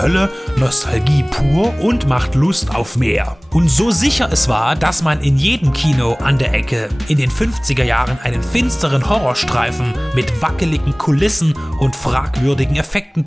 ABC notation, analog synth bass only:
X:1
M:4/4
L:1/16
Q:"Swing 16ths" 1/4=112
K:Ebdor
V:1 name="Analog synth bass" clef=bass
E,, z2 D,, z2 E,,2 E,, z E, z E,, z F,, z | F,, z2 A,, z2 E,,2 z E,, E,, z2 F,, E,, =D,, | D,, z2 C,, z2 D,,2 D,, z D, z D,, z B,,, z | B,,, z2 D,, z2 A,,,2 z A,,, A,,, z2 B,,, F,, _F,, |
E,, z2 D,, z2 E,,2 E,, z E, z E,, z F,, z | F,, z2 A,, z2 E,,2 z E,, E,, z2 F,, E,, =D,, |]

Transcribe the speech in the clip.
Hölle Nostalgie pur und macht Lust auf mehr. Und so sicher es war, dass man in jedem Kino an der Ecke in den 50er Jahren einen finsteren Horrorstreifen mit wackeligen Kulissen und fragwürdigen Effekten